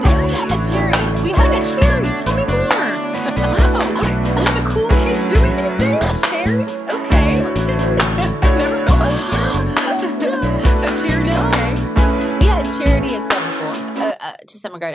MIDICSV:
0, 0, Header, 1, 8, 480
1, 0, Start_track
1, 0, Tempo, 882353
1, 30, Time_signature, 4, 2, 24, 8
1, 7674, End_track
2, 0, Start_track
2, 0, Title_t, "Clean electric guitar"
2, 0, Program_c, 0, 27
2, 391, Note_on_c, 0, 62, 85
2, 394, Note_on_c, 0, 66, 70
2, 395, Note_on_c, 0, 64, 66
2, 396, Note_on_c, 0, 73, 72
2, 510, Note_off_c, 0, 62, 0
2, 510, Note_off_c, 0, 64, 0
2, 511, Note_off_c, 0, 66, 0
2, 512, Note_off_c, 0, 73, 0
2, 751, Note_on_c, 0, 64, 89
2, 755, Note_on_c, 0, 62, 86
2, 755, Note_on_c, 0, 69, 79
2, 755, Note_on_c, 0, 73, 105
2, 1137, Note_off_c, 0, 62, 0
2, 1137, Note_off_c, 0, 64, 0
2, 1138, Note_off_c, 0, 69, 0
2, 1138, Note_off_c, 0, 73, 0
2, 1229, Note_on_c, 0, 64, 80
2, 1233, Note_on_c, 0, 69, 79
2, 1233, Note_on_c, 0, 73, 94
2, 1234, Note_on_c, 0, 62, 70
2, 1353, Note_off_c, 0, 62, 0
2, 1353, Note_off_c, 0, 64, 0
2, 1354, Note_off_c, 0, 69, 0
2, 1354, Note_off_c, 0, 73, 0
2, 1833, Note_on_c, 0, 64, 69
2, 1836, Note_on_c, 0, 69, 62
2, 1836, Note_on_c, 0, 74, 81
2, 1837, Note_on_c, 0, 62, 66
2, 1951, Note_off_c, 0, 62, 0
2, 1951, Note_off_c, 0, 64, 0
2, 1952, Note_off_c, 0, 69, 0
2, 1952, Note_off_c, 0, 74, 0
2, 2310, Note_on_c, 0, 64, 78
2, 2314, Note_on_c, 0, 69, 72
2, 2315, Note_on_c, 0, 62, 73
2, 2315, Note_on_c, 0, 71, 87
2, 2430, Note_off_c, 0, 62, 0
2, 2430, Note_off_c, 0, 64, 0
2, 2431, Note_off_c, 0, 69, 0
2, 2432, Note_off_c, 0, 71, 0
2, 2669, Note_on_c, 0, 64, 88
2, 2671, Note_on_c, 0, 68, 75
2, 2672, Note_on_c, 0, 61, 77
2, 2672, Note_on_c, 0, 69, 104
2, 3055, Note_off_c, 0, 61, 0
2, 3056, Note_off_c, 0, 64, 0
2, 3056, Note_off_c, 0, 68, 0
2, 3057, Note_off_c, 0, 69, 0
2, 3150, Note_on_c, 0, 64, 84
2, 3152, Note_on_c, 0, 71, 95
2, 3153, Note_on_c, 0, 61, 82
2, 3153, Note_on_c, 0, 68, 75
2, 3272, Note_off_c, 0, 61, 0
2, 3273, Note_off_c, 0, 64, 0
2, 3273, Note_off_c, 0, 68, 0
2, 3274, Note_off_c, 0, 71, 0
2, 3751, Note_on_c, 0, 64, 78
2, 3754, Note_on_c, 0, 68, 70
2, 3754, Note_on_c, 0, 69, 85
2, 3756, Note_on_c, 0, 61, 65
2, 3870, Note_off_c, 0, 61, 0
2, 3870, Note_off_c, 0, 64, 0
2, 3871, Note_off_c, 0, 68, 0
2, 3871, Note_off_c, 0, 69, 0
2, 4232, Note_on_c, 0, 62, 85
2, 4234, Note_on_c, 0, 66, 78
2, 4235, Note_on_c, 0, 64, 65
2, 4237, Note_on_c, 0, 73, 80
2, 4350, Note_off_c, 0, 62, 0
2, 4351, Note_off_c, 0, 64, 0
2, 4351, Note_off_c, 0, 66, 0
2, 4352, Note_off_c, 0, 73, 0
2, 4587, Note_on_c, 0, 62, 90
2, 4589, Note_on_c, 0, 69, 89
2, 4590, Note_on_c, 0, 64, 73
2, 4593, Note_on_c, 0, 73, 97
2, 4975, Note_off_c, 0, 62, 0
2, 4975, Note_off_c, 0, 64, 0
2, 4976, Note_off_c, 0, 69, 0
2, 4977, Note_off_c, 0, 73, 0
2, 5066, Note_on_c, 0, 62, 85
2, 5069, Note_on_c, 0, 64, 71
2, 5069, Note_on_c, 0, 69, 78
2, 5073, Note_on_c, 0, 73, 89
2, 5191, Note_off_c, 0, 62, 0
2, 5192, Note_off_c, 0, 64, 0
2, 5192, Note_off_c, 0, 69, 0
2, 5193, Note_off_c, 0, 73, 0
2, 5670, Note_on_c, 0, 64, 75
2, 5673, Note_on_c, 0, 69, 62
2, 5673, Note_on_c, 0, 73, 86
2, 5675, Note_on_c, 0, 62, 72
2, 5789, Note_off_c, 0, 62, 0
2, 5790, Note_off_c, 0, 64, 0
2, 5790, Note_off_c, 0, 69, 0
2, 5791, Note_off_c, 0, 73, 0
2, 6149, Note_on_c, 0, 64, 79
2, 6153, Note_on_c, 0, 69, 72
2, 6153, Note_on_c, 0, 71, 93
2, 6154, Note_on_c, 0, 62, 79
2, 6269, Note_off_c, 0, 62, 0
2, 6270, Note_off_c, 0, 64, 0
2, 6270, Note_off_c, 0, 69, 0
2, 6271, Note_off_c, 0, 71, 0
2, 6508, Note_on_c, 0, 61, 97
2, 6511, Note_on_c, 0, 68, 87
2, 6512, Note_on_c, 0, 64, 85
2, 6514, Note_on_c, 0, 69, 96
2, 6896, Note_off_c, 0, 61, 0
2, 6896, Note_off_c, 0, 64, 0
2, 6897, Note_off_c, 0, 68, 0
2, 6897, Note_off_c, 0, 69, 0
2, 6987, Note_on_c, 0, 61, 86
2, 6990, Note_on_c, 0, 68, 74
2, 6992, Note_on_c, 0, 64, 72
2, 6994, Note_on_c, 0, 69, 92
2, 7112, Note_off_c, 0, 61, 0
2, 7112, Note_off_c, 0, 64, 0
2, 7113, Note_off_c, 0, 68, 0
2, 7114, Note_off_c, 0, 69, 0
2, 7592, Note_on_c, 0, 61, 82
2, 7594, Note_on_c, 0, 68, 73
2, 7595, Note_on_c, 0, 64, 62
2, 7599, Note_on_c, 0, 71, 72
2, 7674, Note_off_c, 0, 61, 0
2, 7674, Note_off_c, 0, 64, 0
2, 7674, Note_off_c, 0, 68, 0
2, 7674, Note_off_c, 0, 71, 0
2, 7674, End_track
3, 0, Start_track
3, 0, Title_t, "Electric grand piano"
3, 0, Program_c, 1, 2
3, 0, Control_c, 1, 64, 127
3, 21, Note_on_c, 1, 57, 80
3, 25, Note_on_c, 1, 62, 73
3, 29, Note_on_c, 1, 64, 75
3, 33, Note_on_c, 1, 66, 73
3, 36, Control_c, 1, 64, 0
3, 37, Note_on_c, 1, 73, 91
3, 145, Control_c, 1, 64, 127
3, 699, Note_off_c, 1, 57, 0
3, 701, Note_off_c, 1, 62, 0
3, 703, Note_off_c, 1, 64, 0
3, 705, Note_off_c, 1, 66, 0
3, 707, Note_off_c, 1, 73, 0
3, 742, Note_on_c, 1, 57, 92
3, 745, Note_on_c, 1, 62, 82
3, 749, Note_on_c, 1, 64, 88
3, 753, Note_on_c, 1, 66, 83
3, 756, Note_on_c, 1, 73, 101
3, 759, Control_c, 1, 64, 0
3, 871, Control_c, 1, 64, 127
3, 1899, Note_off_c, 1, 57, 0
3, 1901, Note_off_c, 1, 62, 0
3, 1903, Note_off_c, 1, 64, 0
3, 1904, Note_off_c, 1, 66, 0
3, 1906, Note_off_c, 1, 73, 0
3, 1944, Note_on_c, 1, 57, 79
3, 1947, Note_on_c, 1, 62, 75
3, 1950, Note_on_c, 1, 64, 77
3, 1955, Note_on_c, 1, 66, 72
3, 1957, Control_c, 1, 64, 0
3, 1960, Note_on_c, 1, 71, 88
3, 2056, Control_c, 1, 64, 127
3, 2620, Note_off_c, 1, 57, 0
3, 2622, Note_off_c, 1, 62, 0
3, 2623, Note_off_c, 1, 64, 0
3, 2626, Note_off_c, 1, 66, 0
3, 2628, Note_off_c, 1, 71, 0
3, 2661, Note_on_c, 1, 57, 93
3, 2663, Note_on_c, 1, 61, 91
3, 2669, Note_on_c, 1, 64, 85
3, 2672, Note_on_c, 1, 80, 87
3, 2678, Control_c, 1, 64, 0
3, 2678, Note_on_c, 1, 71, 103
3, 2775, Control_c, 1, 64, 127
3, 3819, Note_off_c, 1, 57, 0
3, 3820, Note_off_c, 1, 61, 0
3, 3823, Note_off_c, 1, 64, 0
3, 3824, Note_off_c, 1, 80, 0
3, 3827, Note_off_c, 1, 71, 0
3, 3861, Note_on_c, 1, 57, 79
3, 3864, Note_on_c, 1, 62, 77
3, 3868, Note_on_c, 1, 64, 77
3, 3873, Note_on_c, 1, 66, 76
3, 3877, Note_on_c, 1, 73, 90
3, 3878, Control_c, 1, 64, 0
3, 3961, Control_c, 1, 64, 127
3, 4538, Note_off_c, 1, 57, 0
3, 4540, Note_off_c, 1, 62, 0
3, 4542, Note_off_c, 1, 64, 0
3, 4545, Note_off_c, 1, 66, 0
3, 4547, Note_off_c, 1, 73, 0
3, 4580, Note_on_c, 1, 57, 94
3, 4585, Note_on_c, 1, 62, 85
3, 4587, Note_on_c, 1, 64, 90
3, 4592, Note_on_c, 1, 66, 84
3, 4597, Control_c, 1, 64, 0
3, 4597, Note_on_c, 1, 73, 107
3, 4684, Control_c, 1, 64, 127
3, 5738, Note_off_c, 1, 57, 0
3, 5741, Note_off_c, 1, 62, 0
3, 5742, Note_off_c, 1, 64, 0
3, 5744, Note_off_c, 1, 66, 0
3, 5746, Note_off_c, 1, 73, 0
3, 5784, Note_on_c, 1, 57, 85
3, 5787, Note_on_c, 1, 62, 79
3, 5793, Note_on_c, 1, 64, 74
3, 5796, Note_on_c, 1, 66, 72
3, 5797, Control_c, 1, 64, 0
3, 5800, Note_on_c, 1, 71, 96
3, 5883, Control_c, 1, 64, 127
3, 6460, Note_off_c, 1, 57, 0
3, 6462, Note_off_c, 1, 62, 0
3, 6465, Note_off_c, 1, 64, 0
3, 6466, Note_off_c, 1, 66, 0
3, 6468, Note_off_c, 1, 71, 0
3, 6504, Note_on_c, 1, 57, 90
3, 6507, Note_on_c, 1, 61, 91
3, 6511, Note_on_c, 1, 64, 88
3, 6517, Note_on_c, 1, 80, 84
3, 6518, Control_c, 1, 64, 0
3, 6520, Note_on_c, 1, 71, 104
3, 6618, Control_c, 1, 64, 127
3, 7660, Note_off_c, 1, 57, 0
3, 7662, Note_off_c, 1, 61, 0
3, 7664, Note_off_c, 1, 64, 0
3, 7667, Note_off_c, 1, 80, 0
3, 7668, Note_off_c, 1, 71, 0
3, 7674, End_track
4, 0, Start_track
4, 0, Title_t, "Ambient pad"
4, 0, Program_c, 2, 92
4, 0, Note_on_c, 2, 73, 91
4, 31, Note_on_c, 2, 50, 79
4, 32, Note_on_c, 2, 66, 95
4, 33, Note_on_c, 2, 64, 74
4, 732, Note_off_c, 2, 73, 0
4, 744, Note_off_c, 2, 64, 0
4, 744, Note_off_c, 2, 66, 0
4, 755, Note_on_c, 2, 57, 76
4, 756, Note_on_c, 2, 59, 97
4, 1932, Note_off_c, 2, 50, 0
4, 1941, Note_off_c, 2, 59, 0
4, 1951, Note_on_c, 2, 62, 90
4, 1954, Note_on_c, 2, 52, 85
4, 2664, Note_off_c, 2, 62, 0
4, 2665, Note_off_c, 2, 52, 0
4, 2673, Note_on_c, 2, 73, 90
4, 3851, Note_off_c, 2, 57, 0
4, 3871, Note_on_c, 2, 50, 82
4, 3871, Note_on_c, 2, 66, 93
4, 3872, Note_on_c, 2, 64, 76
4, 4572, Note_off_c, 2, 73, 0
4, 4583, Note_off_c, 2, 66, 0
4, 4584, Note_off_c, 2, 50, 0
4, 4584, Note_off_c, 2, 64, 0
4, 4592, Note_on_c, 2, 59, 75
4, 4593, Note_on_c, 2, 62, 90
4, 4594, Note_on_c, 2, 57, 84
4, 5780, Note_off_c, 2, 59, 0
4, 5780, Note_off_c, 2, 62, 0
4, 5791, Note_on_c, 2, 62, 88
4, 5793, Note_on_c, 2, 52, 80
4, 6504, Note_off_c, 2, 52, 0
4, 6504, Note_off_c, 2, 62, 0
4, 6514, Note_on_c, 2, 61, 93
4, 7674, Note_off_c, 2, 57, 0
4, 7674, Note_off_c, 2, 61, 0
4, 7674, End_track
5, 0, Start_track
5, 0, Title_t, "Lead electric guitar"
5, 0, Program_c, 3, 29
5, 988, Note_on_c, 3, 62, 87
5, 1068, Note_off_c, 3, 62, 0
5, 1110, Note_on_c, 3, 62, 79
5, 1187, Note_off_c, 3, 62, 0
5, 1352, Note_on_c, 3, 62, 88
5, 1707, Note_on_c, 3, 59, 94
5, 1787, Note_off_c, 3, 59, 0
5, 1829, Note_on_c, 3, 59, 81
5, 1832, Note_off_c, 3, 62, 0
5, 1906, Note_off_c, 3, 59, 0
5, 2667, Note_on_c, 3, 54, 92
5, 3149, Note_off_c, 3, 54, 0
5, 7674, End_track
6, 0, Start_track
6, 0, Title_t, "Fingered electric bass"
6, 0, Program_c, 4, 33
6, 28, Note_on_c, 4, 38, 106
6, 176, Note_off_c, 4, 38, 0
6, 270, Note_on_c, 4, 33, 86
6, 676, Note_off_c, 4, 33, 0
6, 989, Note_on_c, 4, 35, 106
6, 1137, Note_off_c, 4, 35, 0
6, 1230, Note_on_c, 4, 33, 79
6, 1304, Note_off_c, 4, 33, 0
6, 1351, Note_on_c, 4, 30, 89
6, 1423, Note_off_c, 4, 30, 0
6, 1831, Note_on_c, 4, 35, 79
6, 1904, Note_off_c, 4, 35, 0
6, 2189, Note_on_c, 4, 35, 90
6, 2595, Note_off_c, 4, 35, 0
6, 2912, Note_on_c, 4, 33, 89
6, 2985, Note_off_c, 4, 33, 0
6, 3149, Note_on_c, 4, 45, 100
6, 3224, Note_off_c, 4, 45, 0
6, 3271, Note_on_c, 4, 28, 98
6, 3343, Note_off_c, 4, 28, 0
6, 3512, Note_on_c, 4, 45, 103
6, 3584, Note_off_c, 4, 45, 0
6, 3873, Note_on_c, 4, 38, 102
6, 4019, Note_off_c, 4, 38, 0
6, 4110, Note_on_c, 4, 33, 89
6, 4516, Note_off_c, 4, 33, 0
6, 4833, Note_on_c, 4, 35, 110
6, 4979, Note_off_c, 4, 35, 0
6, 5070, Note_on_c, 4, 33, 86
6, 5144, Note_off_c, 4, 33, 0
6, 5190, Note_on_c, 4, 30, 90
6, 5263, Note_off_c, 4, 30, 0
6, 5672, Note_on_c, 4, 35, 77
6, 5744, Note_off_c, 4, 35, 0
6, 6031, Note_on_c, 4, 35, 91
6, 6437, Note_off_c, 4, 35, 0
6, 6996, Note_on_c, 4, 33, 97
6, 7068, Note_off_c, 4, 33, 0
6, 7674, End_track
7, 0, Start_track
7, 0, Title_t, "Muted clean electric guitar strokes"
7, 270, Note_on_c, 9, 29, 88
7, 324, Note_off_c, 9, 29, 0
7, 1709, Note_on_c, 9, 29, 91
7, 1764, Note_off_c, 9, 29, 0
7, 2189, Note_on_c, 9, 29, 84
7, 2244, Note_off_c, 9, 29, 0
7, 3628, Note_on_c, 9, 29, 92
7, 3682, Note_off_c, 9, 29, 0
7, 4109, Note_on_c, 9, 29, 90
7, 4164, Note_off_c, 9, 29, 0
7, 5548, Note_on_c, 9, 29, 88
7, 5602, Note_off_c, 9, 29, 0
7, 6028, Note_on_c, 9, 29, 85
7, 6082, Note_off_c, 9, 29, 0
7, 7469, Note_on_c, 9, 29, 87
7, 7524, Note_off_c, 9, 29, 0
7, 7674, End_track
8, 0, Start_track
8, 0, Title_t, "Drums"
8, 28, Note_on_c, 9, 36, 124
8, 34, Note_on_c, 9, 42, 88
8, 83, Note_off_c, 9, 36, 0
8, 88, Note_off_c, 9, 42, 0
8, 154, Note_on_c, 9, 42, 57
8, 209, Note_off_c, 9, 42, 0
8, 268, Note_on_c, 9, 42, 74
8, 322, Note_off_c, 9, 42, 0
8, 391, Note_on_c, 9, 42, 61
8, 445, Note_off_c, 9, 42, 0
8, 509, Note_on_c, 9, 42, 105
8, 511, Note_on_c, 9, 39, 125
8, 564, Note_off_c, 9, 42, 0
8, 565, Note_off_c, 9, 39, 0
8, 633, Note_on_c, 9, 42, 52
8, 688, Note_off_c, 9, 42, 0
8, 747, Note_on_c, 9, 36, 107
8, 747, Note_on_c, 9, 42, 80
8, 801, Note_off_c, 9, 36, 0
8, 801, Note_off_c, 9, 42, 0
8, 874, Note_on_c, 9, 42, 52
8, 929, Note_off_c, 9, 42, 0
8, 988, Note_on_c, 9, 42, 102
8, 990, Note_on_c, 9, 36, 117
8, 1043, Note_off_c, 9, 42, 0
8, 1044, Note_off_c, 9, 36, 0
8, 1118, Note_on_c, 9, 42, 49
8, 1172, Note_off_c, 9, 42, 0
8, 1231, Note_on_c, 9, 42, 85
8, 1286, Note_off_c, 9, 42, 0
8, 1351, Note_on_c, 9, 42, 55
8, 1405, Note_off_c, 9, 42, 0
8, 1472, Note_on_c, 9, 42, 92
8, 1475, Note_on_c, 9, 39, 127
8, 1526, Note_off_c, 9, 42, 0
8, 1529, Note_off_c, 9, 39, 0
8, 1595, Note_on_c, 9, 42, 49
8, 1650, Note_off_c, 9, 42, 0
8, 1712, Note_on_c, 9, 42, 61
8, 1766, Note_off_c, 9, 42, 0
8, 1832, Note_on_c, 9, 42, 50
8, 1886, Note_off_c, 9, 42, 0
8, 1951, Note_on_c, 9, 36, 107
8, 1955, Note_on_c, 9, 42, 94
8, 2005, Note_off_c, 9, 36, 0
8, 2009, Note_off_c, 9, 42, 0
8, 2073, Note_on_c, 9, 39, 36
8, 2075, Note_on_c, 9, 42, 55
8, 2127, Note_off_c, 9, 39, 0
8, 2129, Note_off_c, 9, 42, 0
8, 2193, Note_on_c, 9, 42, 76
8, 2248, Note_off_c, 9, 42, 0
8, 2313, Note_on_c, 9, 42, 54
8, 2367, Note_off_c, 9, 42, 0
8, 2428, Note_on_c, 9, 42, 98
8, 2430, Note_on_c, 9, 39, 127
8, 2482, Note_off_c, 9, 42, 0
8, 2485, Note_off_c, 9, 39, 0
8, 2558, Note_on_c, 9, 42, 53
8, 2612, Note_off_c, 9, 42, 0
8, 2669, Note_on_c, 9, 36, 94
8, 2674, Note_on_c, 9, 42, 74
8, 2723, Note_off_c, 9, 36, 0
8, 2729, Note_off_c, 9, 42, 0
8, 2796, Note_on_c, 9, 42, 51
8, 2851, Note_off_c, 9, 42, 0
8, 2910, Note_on_c, 9, 42, 101
8, 2911, Note_on_c, 9, 36, 120
8, 2964, Note_off_c, 9, 42, 0
8, 2966, Note_off_c, 9, 36, 0
8, 3036, Note_on_c, 9, 42, 57
8, 3090, Note_off_c, 9, 42, 0
8, 3153, Note_on_c, 9, 42, 81
8, 3207, Note_off_c, 9, 42, 0
8, 3274, Note_on_c, 9, 42, 52
8, 3328, Note_off_c, 9, 42, 0
8, 3394, Note_on_c, 9, 39, 113
8, 3397, Note_on_c, 9, 42, 92
8, 3448, Note_off_c, 9, 39, 0
8, 3451, Note_off_c, 9, 42, 0
8, 3516, Note_on_c, 9, 42, 55
8, 3570, Note_off_c, 9, 42, 0
8, 3635, Note_on_c, 9, 42, 56
8, 3689, Note_off_c, 9, 42, 0
8, 3758, Note_on_c, 9, 42, 55
8, 3812, Note_off_c, 9, 42, 0
8, 3870, Note_on_c, 9, 42, 102
8, 3873, Note_on_c, 9, 36, 117
8, 3925, Note_off_c, 9, 42, 0
8, 3927, Note_off_c, 9, 36, 0
8, 3993, Note_on_c, 9, 42, 56
8, 4048, Note_off_c, 9, 42, 0
8, 4110, Note_on_c, 9, 42, 80
8, 4165, Note_off_c, 9, 42, 0
8, 4238, Note_on_c, 9, 42, 55
8, 4292, Note_off_c, 9, 42, 0
8, 4350, Note_on_c, 9, 42, 105
8, 4353, Note_on_c, 9, 39, 115
8, 4405, Note_off_c, 9, 42, 0
8, 4407, Note_off_c, 9, 39, 0
8, 4476, Note_on_c, 9, 42, 56
8, 4530, Note_off_c, 9, 42, 0
8, 4587, Note_on_c, 9, 36, 102
8, 4590, Note_on_c, 9, 42, 81
8, 4641, Note_off_c, 9, 36, 0
8, 4644, Note_off_c, 9, 42, 0
8, 4713, Note_on_c, 9, 42, 52
8, 4767, Note_off_c, 9, 42, 0
8, 4834, Note_on_c, 9, 36, 126
8, 4837, Note_on_c, 9, 42, 90
8, 4888, Note_off_c, 9, 36, 0
8, 4892, Note_off_c, 9, 42, 0
8, 4955, Note_on_c, 9, 42, 56
8, 5010, Note_off_c, 9, 42, 0
8, 5071, Note_on_c, 9, 42, 77
8, 5126, Note_off_c, 9, 42, 0
8, 5190, Note_on_c, 9, 42, 58
8, 5245, Note_off_c, 9, 42, 0
8, 5314, Note_on_c, 9, 42, 96
8, 5315, Note_on_c, 9, 39, 114
8, 5369, Note_off_c, 9, 42, 0
8, 5370, Note_off_c, 9, 39, 0
8, 5433, Note_on_c, 9, 42, 60
8, 5488, Note_off_c, 9, 42, 0
8, 5550, Note_on_c, 9, 42, 60
8, 5605, Note_off_c, 9, 42, 0
8, 5670, Note_on_c, 9, 42, 55
8, 5724, Note_off_c, 9, 42, 0
8, 5793, Note_on_c, 9, 42, 99
8, 5794, Note_on_c, 9, 36, 108
8, 5848, Note_off_c, 9, 36, 0
8, 5848, Note_off_c, 9, 42, 0
8, 5914, Note_on_c, 9, 39, 38
8, 5921, Note_on_c, 9, 42, 54
8, 5969, Note_off_c, 9, 39, 0
8, 5976, Note_off_c, 9, 42, 0
8, 6034, Note_on_c, 9, 42, 86
8, 6088, Note_off_c, 9, 42, 0
8, 6156, Note_on_c, 9, 42, 59
8, 6211, Note_off_c, 9, 42, 0
8, 6273, Note_on_c, 9, 39, 117
8, 6273, Note_on_c, 9, 42, 96
8, 6327, Note_off_c, 9, 42, 0
8, 6328, Note_off_c, 9, 39, 0
8, 6398, Note_on_c, 9, 42, 54
8, 6453, Note_off_c, 9, 42, 0
8, 6513, Note_on_c, 9, 36, 112
8, 6517, Note_on_c, 9, 42, 80
8, 6567, Note_off_c, 9, 36, 0
8, 6572, Note_off_c, 9, 42, 0
8, 6640, Note_on_c, 9, 42, 59
8, 6695, Note_off_c, 9, 42, 0
8, 6752, Note_on_c, 9, 36, 127
8, 6756, Note_on_c, 9, 42, 98
8, 6806, Note_off_c, 9, 36, 0
8, 6811, Note_off_c, 9, 42, 0
8, 6879, Note_on_c, 9, 42, 63
8, 6933, Note_off_c, 9, 42, 0
8, 6995, Note_on_c, 9, 36, 62
8, 6997, Note_on_c, 9, 42, 90
8, 7050, Note_off_c, 9, 36, 0
8, 7051, Note_off_c, 9, 42, 0
8, 7118, Note_on_c, 9, 42, 51
8, 7173, Note_off_c, 9, 42, 0
8, 7239, Note_on_c, 9, 42, 106
8, 7240, Note_on_c, 9, 39, 108
8, 7294, Note_off_c, 9, 39, 0
8, 7294, Note_off_c, 9, 42, 0
8, 7358, Note_on_c, 9, 42, 53
8, 7412, Note_off_c, 9, 42, 0
8, 7473, Note_on_c, 9, 42, 62
8, 7528, Note_off_c, 9, 42, 0
8, 7594, Note_on_c, 9, 42, 56
8, 7648, Note_off_c, 9, 42, 0
8, 7674, End_track
0, 0, End_of_file